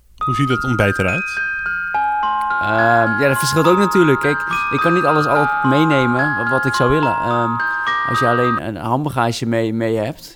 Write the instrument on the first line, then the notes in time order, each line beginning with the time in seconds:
glockenspiel
0.21 D#6
0.50 F6
0.80 G6
1.08 D#7
1.37 G6
1.66 F6
1.94 G#5
2.23 C6
2.50 F6
2.79 G#6
3.07 F6
3.36 C6
3.64 A#5 D#6
3.94 F6
4.24 G6
4.51 D6 D#7
4.79 D#6 G6
5.08 D#6 F6
5.35 G#5 F6
5.64 C6
5.92 F6
6.19 G#6
6.47 F6
6.74 C6
7.03 A#5
7.31 D#6
7.60 G6
7.87 D6 A#6
8.15 D#6 G6
8.45 D#6